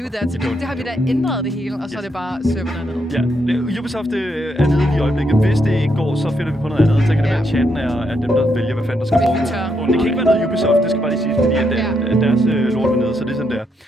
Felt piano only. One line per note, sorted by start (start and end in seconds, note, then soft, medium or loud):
0.21 2.40 F2 soft
0.96 2.44 C3 soft
2.44 4.55 E2 soft
3.16 4.59 B2 soft
4.59 6.76 D2 soft
5.32 6.79 A2 soft
6.79 9.07 A1 soft
7.53 9.11 E2 soft
8.29 9.07 C5 medium
9.11 9.86 F2 soft
9.11 10.22 F5 medium
9.88 11.33 C4 soft
9.88 11.33 F4 soft
9.88 11.33 A4 soft
10.25 10.60 E5 soft
10.62 11.33 D5 medium
11.37 12.09 E2 soft
11.37 12.81 C5 soft
12.11 13.57 B2 soft
12.11 13.57 A3 soft
12.11 13.57 A4 soft
12.84 13.57 C5 medium